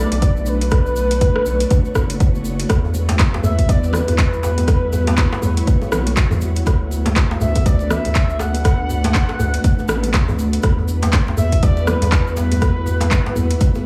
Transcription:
Already playing: A3 B3 D4 F#4 B4 D5
0.12 B1, closed hi-hat, shaker
0.22 kick, closed hi-hat, shaker
0.37 shaker
0.41 D5
0.46 B4, shaker
0.61 closed hi-hat, shaker
0.71 C#5, kick, cross-stick, closed hi-hat, shaker
0.86 shaker
0.96 shaker
1.11 closed hi-hat, shaker
1.21 kick, closed hi-hat, shaker
1.36 cross-stick
1.46 B1, shaker
1.60 closed hi-hat, shaker
1.70 kick, closed hi-hat, shaker
1.85 shaker
1.95 F#1, kick, cross-stick, shaker
2.10 closed hi-hat, shaker
2.20 kick, closed hi-hat, shaker
2.35 shaker
2.45 shaker
2.59 closed hi-hat, shaker
2.69 E2 G3 E4 B4, kick, cross-stick, closed hi-hat, muted conga, shaker
2.85 djembe tone
2.94 muted conga, shaker
3.09 closed hi-hat, djembe slap, high conga, shaker
3.19 kick, clap, closed hi-hat, muted conga, djembe tone, shaker
3.34 djembe slap, high conga
3.43 E2 E5, high conga, djembe bass, shaker
3.59 kick, closed hi-hat, muted conga, shaker
3.68 E2 D5, kick, closed hi-hat, djembe tone, shaker
3.84 muted conga, shaker
3.93 B4, cross-stick, high conga, low conga, shaker
4.08 E2, closed hi-hat, muted conga, djembe tone, shaker
4.18 kick, clap, closed hi-hat, shaker
4.33 shaker
4.43 B4, djembe slap, muted conga, shaker
4.58 closed hi-hat, high conga, djembe tone, shaker
4.67 C#5, kick, cross-stick, closed hi-hat, muted conga, shaker
4.93 muted conga, djembe tone, shaker
5.07 closed hi-hat, djembe slap, high conga, shaker
5.17 kick, clap, closed hi-hat, muted conga, shaker
5.32 djembe slap, high conga
5.42 E2, djembe tone, high conga, djembe bass, shaker
5.57 closed hi-hat, muted conga, shaker
5.67 kick, closed hi-hat, high conga, shaker
5.82 muted conga, djembe tone, shaker
5.92 B1, cross-stick, low conga, shaker
6.07 closed hi-hat, muted conga, high conga, shaker
6.17 E2, kick, clap, closed hi-hat, shaker
6.31 djembe tone, djembe bass, low conga, shaker
6.41 muted conga, shaker
6.56 closed hi-hat, shaker
6.66 D2 A3 D4 B4, kick, cross-stick, closed hi-hat, muted conga, djembe tone, shaker
6.91 muted conga, shaker
7.06 closed hi-hat, djembe slap, high conga, shaker
7.16 kick, clap, closed hi-hat, muted conga, djembe tone, shaker
7.31 djembe slap, high conga
7.40 D2 E5, high conga, djembe bass, shaker
7.55 kick, closed hi-hat, muted conga, djembe tone, shaker
7.66 D2 D5, kick, closed hi-hat, shaker
7.79 muted conga, shaker
7.90 E5, cross-stick, high conga, low conga, shaker
8.05 D2, closed hi-hat, muted conga, djembe tone, shaker
8.15 kick, clap, closed hi-hat, shaker
8.30 shaker
8.39 F#5, djembe slap, muted conga, djembe tone, shaker
8.54 closed hi-hat, high conga, shaker
8.64 kick, cross-stick, closed hi-hat, muted conga, shaker
8.89 muted conga, djembe tone, shaker
9.04 closed hi-hat, djembe slap, high conga, shaker
9.14 kick, clap, closed hi-hat, muted conga, shaker
9.28 djembe slap, high conga, djembe tone
9.39 D2, high conga, djembe bass, shaker
9.54 closed hi-hat, muted conga, shaker
9.64 kick, closed hi-hat, high conga, shaker
9.79 muted conga, djembe tone, shaker
9.88 A1, cross-stick, low conga, shaker
10.03 closed hi-hat, muted conga, high conga, shaker
10.13 D2, kick, clap, closed hi-hat, djembe tone, shaker
10.28 low conga, djembe bass, shaker
10.39 muted conga, shaker
10.53 closed hi-hat, shaker
10.62 E2 G3 B3 E4 F#4, kick, cross-stick, closed hi-hat, muted conga, shaker
10.79 djembe tone
10.88 muted conga, shaker
11.02 closed hi-hat, djembe slap, high conga, shaker
11.12 kick, clap, closed hi-hat, muted conga, djembe tone, shaker
11.27 djembe slap, high conga
11.37 E2 E5, high conga, djembe bass, shaker
11.52 kick, closed hi-hat, muted conga, shaker
11.62 E2 D5, kick, closed hi-hat, djembe tone, shaker
11.77 muted conga, shaker
11.87 B4, cross-stick, high conga, low conga, shaker
12.02 E2, closed hi-hat, muted conga, djembe tone, shaker
12.12 kick, clap, closed hi-hat, shaker
12.27 shaker
12.36 B4, muted conga, djembe slap, shaker
12.51 closed hi-hat, high conga, djembe tone, shaker
12.61 kick, cross-stick, closed hi-hat, muted conga, shaker
12.86 muted conga, djembe tone, shaker
13.01 closed hi-hat, djembe slap, high conga, shaker
13.11 kick, clap, closed hi-hat, muted conga, shaker
13.26 djembe slap, high conga
13.36 E2, high conga, djembe tone, djembe bass, shaker
13.50 closed hi-hat, muted conga, shaker
13.60 kick, closed hi-hat, high conga, shaker
13.75 muted conga, djembe tone, shaker

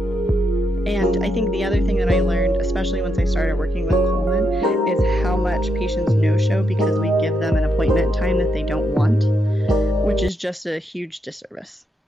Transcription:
Already playing: F#1 F#3 C#4 F4 G#4 A#4
0.29 F#1
1.00 F#3 C#4 F4 G#4 A#4
1.74 F#1
2.09 F#1 F#3 C#4 F4 G#4 C#5
3.18 F#1
3.90 F#1 F#3 C#4 F4 G#4 C#5
4.27 F5
4.62 G#3 D#4 G4 A#4 C5 A#5
4.99 G#1
6.07 G#2
6.79 G#3 D#4 G4 A#4 D#5
7.52 G#1
7.87 G#1 G#3 D#4 G4 A#4 C5
8.97 G#2
9.68 G#1 G#3 D#4 G4 A#4 D5
10.23 D#2

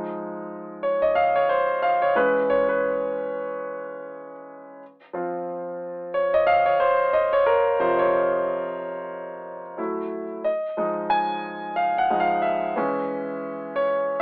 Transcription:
Already playing: F3 G#3 D#4
0.83 C#5
1.02 D#5
1.15 F5
1.36 C#5
1.49 C5
1.82 F5
2.02 C#5
2.15 E3 G#3 C#4 B4
2.50 C#5
2.69 B4
5.13 F3 C4 F4
6.14 C#5
6.34 D#5
6.47 F5
6.66 C#5
6.80 C5
7.13 D#5
7.33 C#5
7.46 A#4
7.79 C3 F3 F4 C5
7.99 C#5
9.78 F#3 A3 E4
10.44 D#5
10.77 F3 G#3 D#4
11.10 G#5
11.76 F5
11.98 F#5
12.10 F3 G#3 D#4
12.20 F5
12.42 E5
12.76 E3 G#3 C#4
13.76 C#5

